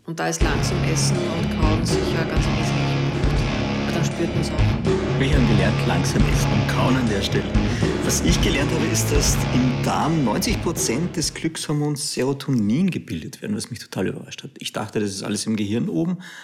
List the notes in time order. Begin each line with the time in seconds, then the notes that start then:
0.41 C#1 C#2, kick, crash
1.02 C#1 C#2
1.15 crash
1.38 C#1 C#2
1.62 G#1 G#2, kick
1.75 muted distorted electric guitar stroke, muted picked electric bass stroke
1.88 C#1 C#2, snare, crash
2.12 C#1 C#2
2.36 C#1 C#2, kick
2.63 crash
3.10 C#1 C#2, snare
3.24 D1 D2, kick
3.36 C#1 C#2, kick, crash
3.98 C#1 C#2
4.11 crash
4.35 C#1 C#2
4.59 G#1 G#2, kick
4.71 muted picked electric bass stroke, muted distorted electric guitar stroke
4.85 C#1 C#2, snare, crash
5.09 C#1 C#2
5.33 C#1 C#2, kick
5.59 crash
6.07 C#1 C#2, snare
6.20 D1 D2, kick
6.32 C#1 C#2, kick, crash
6.94 C#1 C#2
7.07 crash
7.31 C#1 C#2
7.55 G#1 G#2, kick
7.68 muted picked electric bass stroke, muted distorted electric guitar stroke
7.81 C#1 C#2, snare, crash
8.05 C#1 C#2
8.29 C#1 C#2, kick
8.41 B1 B2, kick
8.54 crash
8.79 A1 A2
9.04 snare
9.15 E1 E2, kick
9.28 C#1 C#2, kick, crash
9.90 C#1 C#2
10.02 crash
10.27 C#1 C#2
10.50 G#1 G#2, kick
10.64 muted distorted electric guitar stroke, muted picked electric bass stroke
10.75 C#1 C#2, snare, crash
11.01 C#1 C#2
11.23 C#1 C#2, kick
11.38 B1 B2
11.49 high tom
11.73 A1 A2, mid tom
11.97 mid tom
12.11 E1 E2, snare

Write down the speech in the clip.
Und da ist langsam Essen und Kauen sicher ein ganz wesentlicher Punkt dann spürt man es auch. Wir haben gelernt, langsam essen und kauen an der Stelle. Was ich gelernt habe, ist, dass im Darm 90 Prozent des Glückshormons Serotonin gebildet werden, was mich total überrascht hat. Ich dachte, das ist alles im Gehirn oben,